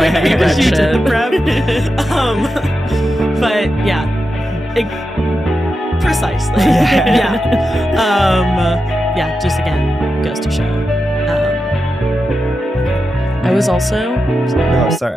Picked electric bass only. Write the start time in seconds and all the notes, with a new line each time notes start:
Already playing: G#1
0.36 E1
0.64 C#2
0.93 D2
1.38 D2
1.50 A1
1.78 G#1
2.63 F#1
2.91 C#2
3.20 D2
3.65 D2
3.76 A1
4.05 G#1
4.90 F#1
5.18 D#2
5.46 E2
5.92 E2
6.04 B1
6.33 G#1
7.45 E1
7.74 E1
8.19 E1
8.30 B1
8.58 G#1
9.44 E1
9.72 C#2
10.01 D2
10.46 D2
10.58 A1
10.86 G#1
11.72 F#1
12.01 A#1
12.29 B1
12.75 B1
12.87 F#1
13.14 B1
13.43 B2
13.71 B1
14.00 muted picked electric bass stroke
14.17 B1
14.28 B2
14.56 E1